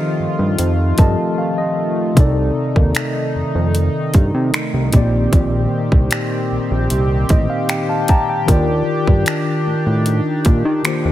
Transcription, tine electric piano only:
Already playing: F3 C4 G4 A4 C5 D#5
0.97 F3 C4 G4 A4 D#5 A5
1.38 F5
1.58 D#5
2.14 C3 C4 D#4
2.19 A4 D5
4.91 A#2 A#3 C4
4.95 G4 D5
7.30 D#5
7.50 F5
7.70 G5
7.89 F5 A5
8.09 G5 A5 A#5
8.29 G5
8.46 D#3 F4 A#4
8.50 G4 D5
10.84 D#3 A#3 F4 G4 C5

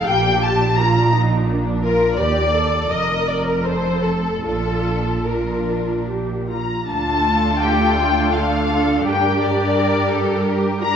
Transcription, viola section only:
0.09 G4
0.80 F4
1.14 D#4
1.50 D4
1.84 F4
2.20 G4
2.54 A4
2.91 A#4
3.65 A4
4.47 F4
5.29 F4
6.10 G4
6.49 F4
6.88 A3 D4
9.06 G3

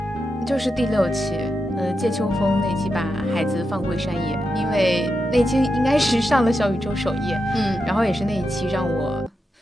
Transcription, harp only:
Already playing: A#3 C4 G#4
0.16 C4
0.77 C4
1.08 G4
1.39 C4
2.00 G3
2.31 A#3
2.92 G4
3.23 C4
3.84 C#4
4.15 A#4
4.46 D#4
5.07 A#4
5.37 C4
5.99 G#4
6.30 C4
6.90 C4
7.52 G#4
7.83 C4
8.43 G4
8.74 C4

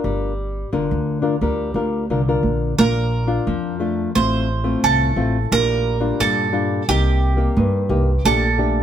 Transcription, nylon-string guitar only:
Already playing: D4 F4 A#4
0.04 G3
0.73 D3 D4 F4 A#4
1.22 D4 F4 A#4
1.42 G3 D4 F4 A#4
1.75 D4 F4 A#4
2.10 D3 D4 F4 A#4
2.28 D4 F4 A#4
2.79 A#2 D4 F4
3.27 D4 F4
3.47 F3
3.80 A3 D4 F4
4.15 A2 A3 C4 F4
4.64 A3 C4 F4
4.84 A2
5.16 A3 C4 F4
5.52 A#2 G3 D4 F4
6.00 G3 D4 F4
6.20 A#2
6.52 G3 D4 F4
6.89 C3 A#3 D#4 G4
7.37 A#3 D#4 G4
7.57 G2
7.89 A#3 D#4 G4
8.25 A#2 A3 D4 G4
8.58 A3 D4 G4

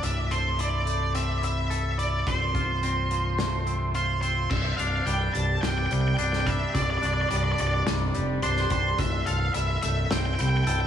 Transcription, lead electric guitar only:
0.04 E5
0.31 C5
0.60 D5
1.15 E5
1.44 E5
1.99 D5
2.27 C5
3.95 C5
4.21 C5
4.50 E5
4.77 F5
5.06 G5
5.34 A5
5.62 G5
5.70 G5
5.78 G5
5.86 G5
5.93 G5
6.01 G5
6.08 G5
6.17 G5
6.24 G5
6.32 G5
6.41 G5
6.46 E5
6.75 D5
6.82 D5
6.90 D5
6.98 D5
7.06 D5
7.13 D5
7.21 D5
7.29 D5
7.36 D5
7.44 D5
7.52 D5
7.61 D5
7.67 D5
7.74 D5
8.43 C5
8.72 C5
8.99 E5
9.26 F5
9.54 E5
9.83 E5
10.11 G5
10.19 G5
10.26 G5
10.35 G5
10.41 G5
10.49 G5
10.57 G5
10.65 G5
10.72 G5
10.80 G5

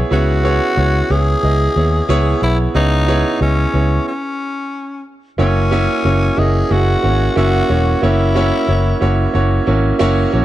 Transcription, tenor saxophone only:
0.13 F#4
1.12 G#4
2.43 E4
2.76 D#4
3.42 C#4
4.08 C#4
5.40 C#4
6.39 G#4
6.72 F#4
7.38 F#4
8.04 E4

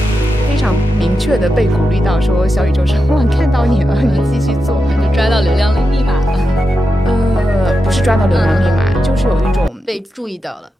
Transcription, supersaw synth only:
Already playing: G#3 D#4 F#4 B4 A#5
0.21 G#3 D#4 F#4 B4 A#5
0.40 G#3 D#4 F#4 B4 A#5
0.51 G#3 D#4 F#4 B4 A#5
0.71 G#3 D#4 F#4 B4 A#5
1.00 G#3 D#4 F#4 B4 A#5
1.30 G#3 D#4 F#4 B4 A#5
1.50 G#3 D#4 F#4 B4 A#5
1.80 G#3 D#4 F#4 B4 A#5
1.99 G#3 D#4 F#4 B4 A#5
2.10 G#3 D#4 F#4 B4 A#5
2.29 G#3 D#4 F#4 B4 A#5
2.59 C#4 G#4 B4 D#5 E5
2.89 C#4 G#4 B4 D#5 E5
3.09 C#4 G#4 B4 D#5 E5
3.39 C#4 G#4 B4 D#5 E5
3.58 C#4 G#4 B4 D#5 E5
3.69 C#4 G#4 B4 D#5 E5
3.89 C#4 G#4 B4 D#5 E5
4.18 C#4 G#4 B4 D#5 E5
4.48 C#4 G#4 B4 D#5 E5
4.68 C#4 G#4 B4 D#5 E5
4.97 C#4 G#4 B4 D#5 E5
5.17 C#4 G#4 B4 D#5 E5
5.28 C#4 G#4 B4 D#5 E5
5.47 C#4 G#4 B4 D#5 E5
5.77 F#3 F#4 A#4 E5 G#5
6.07 F#3 F#4 A#4 E5 G#5
6.27 F#3 F#4 A#4 E5 G#5
6.57 F#3 F#4 A#4 E5 G#5
6.76 F#3 F#4 A#4 E5 G#5
6.87 F#3 F#4 A#4 E5 G#5
7.07 F#3 F#4 A#4 E5 G#5
7.36 F#3 F#4 A#4 E5 G#5
7.66 F#3 F#4 A#4 E5 G#5
7.86 F#3 F#4 A#4 E5 G#5
8.15 F#3 F#4 A#4 E5 G#5
8.35 F#3 F#4 A#4 E5 G#5
8.46 F#3 F#4 A#4 E5 G#5
8.66 F#3 F#4 A#4 E5 G#5
8.95 F#3 F#4 B4 C#5 D#5 A#5
9.25 F#3 F#4 B4 C#5 D#5 A#5
9.45 F#3 F#4 B4 C#5 D#5 A#5

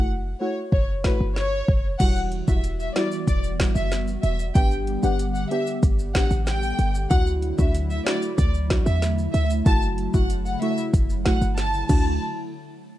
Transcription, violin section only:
0.41 C#5
0.73 C#5
1.05 B4
1.36 C#5
2.00 F#5
2.48 E5
2.80 E5
2.96 D5
3.28 D5
3.76 E5
4.23 E5
4.55 G5
5.03 F#5
5.35 F#5
5.51 E5
6.15 F#5
6.47 G5
7.11 F#5
7.58 E5
7.90 E5
8.06 D5
8.38 D5
8.86 E5
9.34 E5
9.66 A5
10.14 F#5
10.46 F#5
10.62 E5
11.26 F#5
11.58 A5
11.90 A5

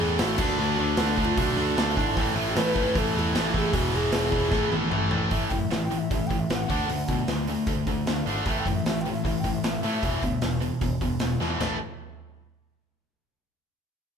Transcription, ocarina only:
Already playing: G#4
0.22 F#4
0.62 F#4
1.04 D4
1.25 F4
1.38 F#4
1.99 E4
2.57 B4
2.99 A4
3.19 E4
3.57 G#4
3.74 F#4
3.96 G#4
5.32 E5
5.48 G5
5.59 E5
5.74 E5
5.84 G5
5.99 E5
6.13 E5
6.27 G5
6.40 E5
6.53 F#5
8.49 E5
8.60 G5
8.75 E5
8.87 E5
9.02 G5
9.13 E5
9.27 E5
9.40 G5
9.54 E5
9.65 E5

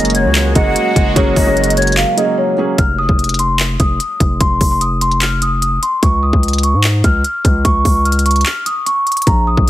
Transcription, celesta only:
Already playing: D#5
0.15 C#5
0.56 D#5
1.16 C#5
1.47 C#5
1.57 D#5
1.77 C#5
1.97 F5
2.17 D#5
2.38 C#5
2.78 F6
2.98 D#6
3.39 C6
3.80 D#6
4.40 C6
4.71 C6
4.81 D#6
5.01 C6
5.22 F6
5.42 D#6
5.62 D#6
5.82 C6
6.03 C#6
6.23 D#6
6.64 C#6
7.04 F6
7.65 C#6
7.95 C#6
8.05 F6
8.26 C#6
8.46 F6
8.66 D#6
8.86 C#6
9.27 A#5
9.47 D#6

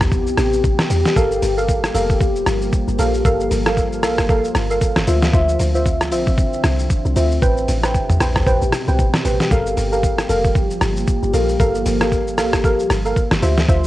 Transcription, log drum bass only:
Already playing: A#1
0.38 A1
0.64 A1
0.90 E2
1.16 G1
1.42 G1
1.95 F1
2.47 G1
2.88 G1
2.99 A#1
3.25 G1
3.51 G1
4.03 A#1
4.55 G1
4.97 G1
5.08 D2
5.34 D2
5.60 D2
6.12 A#1
6.64 C2
7.05 C2
7.16 D2
7.42 A1
7.68 A1
8.21 A#1
8.47 A1
8.62 A1
8.88 C2
8.99 A1
9.25 A1
9.51 G1
9.77 G1
10.29 F1
10.81 G1
11.23 G1
11.34 A#1
11.60 G1
11.86 G1
12.38 A#1
12.90 G1
13.31 G1
13.42 D2
13.69 D2

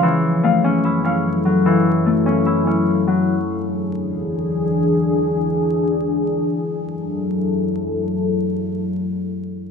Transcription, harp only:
Already playing: C#4 C#5
0.03 E3
0.43 A3
0.64 C#4
0.85 E4
1.04 C#4
1.45 F#3
1.66 E3
2.06 A3
2.26 C#4
2.46 E4
2.67 C#4
3.07 F#3

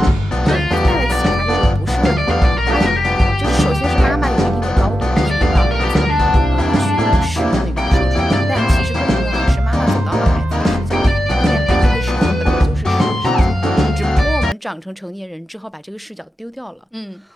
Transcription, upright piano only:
0.70 A3 B3 D4 F4 G4
1.48 A3 B3 D4 F4 A4
2.27 A3 B3 D4 F4 G4
2.67 A3 B3 D4 F4 A4
3.45 A3 B3 D4 F4 G4
3.99 A3 B3 D4 F4 G4
4.39 A3 B3 D4 F4 G4
4.76 A3 B3 D4 F4 G4
5.41 A3 B3 D4 F4 G4
6.34 A#3 C4 D4 E4 G4
6.98 A#3 C4 D4 E4 A4
7.37 A#3 C4 D4 E4 G4
7.92 A#3 C4 D4 E4 G4
10.12 A#3 C4 D4 D#4 G4
10.90 F3 A3 B3 D4 G4
11.69 F3 A3 B3 D4 G4
12.45 E3 A3 C4 D4 F#4
13.24 E3 A3 C4 D4 F#4
13.63 E3 A3 C4 D4 A4

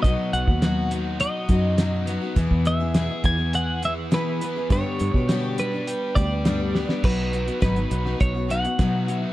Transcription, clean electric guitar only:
0.03 D#5
0.33 F#5
1.21 D#5
2.67 E5
3.26 G#5
3.55 F#5
3.85 E5
4.14 B4
4.72 C#5
5.60 B4
6.15 D5
7.05 B4
7.62 B4
8.21 C#5
8.51 F#5
9.15 E5

